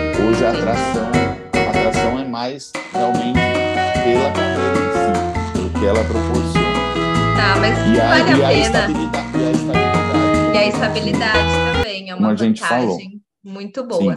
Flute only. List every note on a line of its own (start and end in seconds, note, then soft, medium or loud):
0.00 0.14 A#4 medium
0.13 0.55 D5 medium
0.53 0.73 A#4 medium
0.73 0.92 G4 medium
0.94 1.13 F#4 medium
1.14 1.27 A#4 medium
1.55 1.67 A#4 loud
1.75 1.87 A#4 medium
1.94 2.07 A#4 medium
3.36 3.73 D#5 medium
3.75 4.31 D#5 loud
4.35 4.57 C#5 medium
4.55 5.15 A4 medium
6.55 6.92 E5 medium
6.94 7.55 E5 medium
7.55 7.76 E5 medium
7.75 8.35 C#5 medium
9.75 10.12 D#5 medium
10.15 10.70 D#5 medium
11.34 11.71 G#5 medium
11.73 11.84 G#5 medium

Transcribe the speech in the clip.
Hoje Entendi. a atração, a atração é mais realmente pela carreira em si, pelo que ela proporciona. Tá, mas e a, vale a, e a pena. Estabilidade, e a estabilidade. e a, a estabilidade gente, também é uma vantagem muito boa.